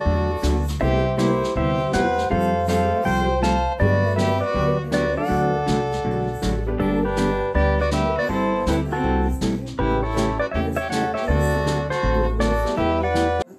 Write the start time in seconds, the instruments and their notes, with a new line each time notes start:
Already playing: fiddle F#4, pedal steel guitar A4 D5
0.05 upright bass E2, hollow-body jazz guitar D3 F#3 A3 D4 F#4, brush sweep
0.42 upright bass D2, hollow-body jazz guitar D3 F#3 A3 D4 F#4, snare, hi-hat pedal
0.68 snare
0.79 upright bass C2, hollow-body jazz guitar C3 G3 B3 E4 G4, honky-tonk piano G3 C4 E4 G4, fiddle G4, pedal steel guitar C5 E5, brush sweep
1.17 hollow-body jazz guitar C3 G3 B3 E4 G4, fiddle E4, pedal steel guitar G4 C5, snare, hi-hat pedal
1.43 snare
1.56 upright bass D2, hollow-body jazz guitar C3 G3 B3 E4 G4, fiddle G4, pedal steel guitar C5 E5, brush sweep
1.92 upright bass E2, hollow-body jazz guitar C3 G3 B3 E4 G4, honky-tonk piano G3 B3 C4 E4 G4, fiddle B4, pedal steel guitar C5 F#5, snare, hi-hat pedal
2.18 snare
2.30 upright bass F2, hollow-body jazz guitar F3 G3 C4 F4 A4, honky-tonk piano G3 A3 C4 F4 G4, fiddle A4, pedal steel guitar C5 F5, brush sweep
2.68 hollow-body jazz guitar F3 G3 C4 F4 A4, honky-tonk piano G3 A3 C4 F4 G4, fiddle A4, pedal steel guitar C5 F5, snare, hi-hat pedal
3.05 upright bass C2, hollow-body jazz guitar F3 G3 C4 F4 A4, fiddle C5, pedal steel guitar C5 G5, brush sweep
3.42 hollow-body jazz guitar F3 G3 C4 F4 A4, fiddle C5, pedal steel guitar F5 A5, snare, hi-hat pedal
3.80 upright bass G2, hollow-body jazz guitar D3 F#3 B3 D4 G4, fiddle F#4, pedal steel guitar B4 D5, brush sweep
4.16 hollow-body jazz guitar D3 F#3 B3 D4 G4, pedal steel guitar B4 E5, snare, hi-hat pedal
4.20 fiddle G4
4.41 pedal steel guitar B4 D5
4.45 fiddle F#4
4.54 upright bass D2, hollow-body jazz guitar D3 F#3 B3 D4 G4, brush sweep
4.91 hollow-body jazz guitar D3 F#3 B3 D4 G4, fiddle F#4, pedal steel guitar B4 D5, snare, hi-hat pedal
5.17 honky-tonk piano F#3 A3 D4 F#4 A4, fiddle A4, pedal steel guitar D5 F#5
5.28 upright bass D2, hollow-body jazz guitar D3 F#3 A3 D4 F#4, brush sweep
5.66 upright bass C2, hollow-body jazz guitar D3 F#3 A3 D4 F#4, snare, hi-hat pedal
5.92 snare
6.04 upright bass B1, hollow-body jazz guitar D3 F#3 A3 D4 F#4, brush sweep
6.42 upright bass A1, hollow-body jazz guitar D3 F#3 A3 D4 F#4, snare, hi-hat pedal
6.66 honky-tonk piano G3 B3 D4 G4 B4
6.79 upright bass G1, hollow-body jazz guitar D3 G3 B3 D4 G4, fiddle D4, pedal steel guitar D4 A4, brush sweep
7.05 fiddle D4, pedal steel guitar G4 B4
7.17 hollow-body jazz guitar D3 G3 B3 D4 G4, honky-tonk piano G3 B3 D4 G4, snare, hi-hat pedal
7.54 upright bass D2, hollow-body jazz guitar D3 G3 B3 D4 G4, fiddle G4, pedal steel guitar B4 D5, brush sweep
7.81 fiddle F#4, pedal steel guitar B4 D5
7.91 hollow-body jazz guitar D3 G3 B3 D4 G4, fiddle G4, pedal steel guitar B4 E5, snare, hi-hat pedal
8.17 fiddle F#4, pedal steel guitar B4 D5
8.29 upright bass G1, hollow-body jazz guitar G3 C4 E4 A4, fiddle E4, pedal steel guitar A4 C5, brush sweep
8.66 upright bass D2, hollow-body jazz guitar G3 C4 E4 A4, honky-tonk piano A3 C4 E4 G4, fiddle E4, pedal steel guitar G4 B4, snare, hi-hat pedal
8.92 fiddle C4, pedal steel guitar F#4 A4
9.04 upright bass C2, hollow-body jazz guitar G3 C4 E4 A4, brush sweep
9.41 upright bass B1, hollow-body jazz guitar G3 C4 E4 A4, snare, hi-hat pedal
9.66 snare
9.78 upright bass A1, hollow-body jazz guitar C#3 E3 A3 C#4 G4, fiddle E4, pedal steel guitar G4 B4, brush sweep
10.02 fiddle E4, pedal steel guitar A4 C#5
10.14 hollow-body jazz guitar C#3 E3 A3 C#4 G4, honky-tonk piano A3 C#4 E4 G4, snare, hi-hat pedal
10.40 fiddle F#4, pedal steel guitar B4 D5
10.52 upright bass E2, hollow-body jazz guitar C#3, fiddle G4, pedal steel guitar C#5 E5, brush sweep
10.56 hollow-body jazz guitar E3 A3 C#4 G4
10.76 fiddle G4, pedal steel guitar C#5 E5
10.90 hollow-body jazz guitar C#3 E3 A3 C#4 G4, fiddle A4, pedal steel guitar C#5 F#5, snare, hi-hat pedal
11.14 fiddle G4, pedal steel guitar C#5 E5, snare
11.28 upright bass D2, hollow-body jazz guitar D3 A3 C4 F#4 A4, fiddle F#4, pedal steel guitar A4 D5, brush sweep
11.54 honky-tonk piano A3 C4 D4 F#4
11.66 hollow-body jazz guitar D3 A3 C4 F#4 A4, snare, hi-hat pedal
11.90 fiddle F#4, pedal steel guitar A4 C5, snare
12.02 upright bass A1, hollow-body jazz guitar D3 A3 C4 F#4 A4, brush sweep
12.39 hollow-body jazz guitar D3 A3 C4 F#4 A4, fiddle F#4, pedal steel guitar A4 D5, snare, hi-hat pedal
12.64 honky-tonk piano G3 B3 E4 G4, snare
12.77 upright bass E2, hollow-body jazz guitar E3 B3 E4 G4, fiddle G4, pedal steel guitar B4 E5, brush sweep
13.02 fiddle B4, pedal steel guitar D5 F#5
13.14 hollow-body jazz guitar E3 B3 E4 G4, snare, hi-hat pedal
13.38 honky-tonk piano G3 B3